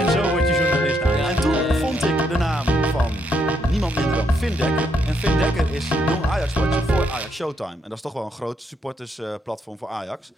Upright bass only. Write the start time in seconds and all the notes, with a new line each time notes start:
0.07 C2
0.40 F2
1.05 G#2
1.21 A#1
1.38 C2
1.53 D#2
1.70 D#2
2.35 A#1
2.68 A#1
3.00 D#2
3.64 A#1
3.97 A#1
4.29 D#2
4.94 A#1
5.26 A#1
5.59 D#2
6.24 A#1
6.56 A#1
6.89 F1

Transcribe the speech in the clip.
En zo word je journalist, dames Ja. en En toen Ja, ja, ja, vond ik de naam van niemand minder dan Finn Dekker. En Finn Dekker is jong Ajax-watcher voor Ajax Showtime. En dat is toch wel een groot supportersplatform voor Ajax.